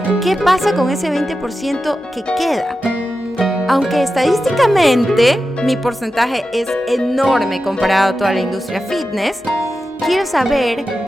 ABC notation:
X:1
M:4/4
L:1/16
Q:"Swing" 1/4=109
K:Abdor
V:1 name="Ukulele"
[Ad]2 [Ac]2 [Ad]6 z6 | z4 [Bf]4 [Be]3 [Bd]3 [Ac]2 | [GB]2 [_FA]2 [GB]6 z6 | z4 [^fb]4 [^da]3 [df]3 [^c=f]2 |
z4 [fb]4 [fa]3 [eg]3 [df]2 |]
V:2 name="Ukulele"
[EGAd]2 [EGd]2 [EGAd]4 [EGAd]4 [EGAd]2 [EGd]2 | [GBeg]2 [GBg]2 [GBe]4 [GBeg]4 [GBeg]2 [GBg]2 | [GBd_f]2 [GBf]2 [GBdf]4 [GBdf]4 [GBdf]2 [GBf]2 | [^F=B^c^d]2 [FBd]2 [FBcd]4 [FBcd]4 [FBcd]4 |
[FA=ce]2 [FAe]2 [FAce]4 [FAce]4 [FAce]4 |]
V:3 name="Steel-string acoustic guitar" clef=bass
G,2 E,2 G,6 z6 | z4 B,4 G,3 F,3 E,2 | D,2 C,2 D,6 z6 | z4 ^C4 =B,3 _B,3 A,2 |
z4 E4 =C3 B,3 A,2 |]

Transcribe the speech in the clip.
¿Qué pasa con ese 20% que queda? Aunque estadísticamente mi porcentaje es enorme comparado a toda la industria fitness, quiero saber